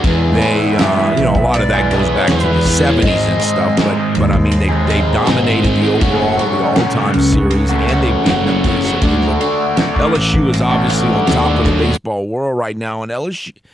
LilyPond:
<<
  \new Staff \with { instrumentName = "Tonewheel organ" } { \time 4/4 \key fis \minor \tempo 4 = 80 << { <b' e'' b''>1 | <bis' dis'' bis''>1 | <cis'' fis'' cis'''>1 | <e'' fis'' d'''>1 | } \\ { gis'1~ | gis'1 | a'1~ | a'1 | } >> }
  \new Staff \with { instrumentName = "Flute" } { \time 4/4 \key fis \minor r4 e''4 d''8. cis''16 b'8. cis''16 | dis''4. r2 r8 | r1 | r1 | }
  \new Staff \with { instrumentName = "Overdriven electric guitar" } { \time 4/4 \key fis \minor <e, e gis b e' gis'>8 <gis b e' gis'>8 <e, e gis b e' gis'>16 <gis b e' gis'>8. r16 <gis b e' gis'>16 <gis b e' gis'>8 <e, e gis b e' gis'>16 <gis b e' gis'>16 <gis b e' gis'>16 <gis b e' gis'>16 | <gis, dis gis bis dis' gis'>8 <gis bis dis' gis'>8 <gis, dis gis bis dis' gis'>16 <gis bis dis' gis'>8. r16 <gis bis dis' gis'>16 <gis bis dis' gis'>8 <gis, dis gis bis dis' gis'>16 <gis bis dis' gis'>16 <gis bis dis' gis'>16 <gis bis dis' gis'>16 | <fis, cis fis a cis' fis'>8 <fis a cis' fis'>8 <fis, cis fis a cis' fis'>16 <fis a cis' fis'>8. r16 <fis a cis' fis'>16 <fis a cis' fis'>8 <fis, cis fis a cis' fis'>16 <fis a cis' fis'>16 <fis a cis' fis'>16 <fis a cis' fis'>16 | <d a d' fis'>8 <d a d' fis'>8 <d a d' fis'>16 <a d' fis'>8. r16 <a d' fis'>16 <d a d' fis'>8 <d a d' fis'>16 <a d' fis'>16 <d a d' fis'>16 <a d' fis'>16 | }
  \new Staff \with { instrumentName = "Fingered electric bass" } { \clef bass \time 4/4 \key fis \minor e,8 r4 b,,4. e,4 | gis,,8 r4 dis,4. gis,,4 | fis,,8 r4 cis,4. fis,,4 | d,8 r4 a,,4. dis,4 | }
  \new DrumStaff \with { instrumentName = "Drums" } \drummode { \time 4/4 <bd cymr>8 cymr8 <cymr sn>8 cymr16 bd16 cymr8 cymr8 <cymr sn>8 <bd cymr>8 | <bd cymr>8 cymr8 <cymr sn>8 cymr16 bd16 cymr8 cymr8 <cymr sn>8 <bd cymr>8 | <bd cymr>8 cymr8 <cymr sn>8 cymr16 bd16 cymr8 cymr8 <cymr sn>16 sn16 <bd cymr>8 | <bd cymr>16 sn16 cymr8 <cymr sn>16 bd16 cymr16 bd16 cymr8 cymr8 <cymr sn>8 <bd cymr>8 | }
>>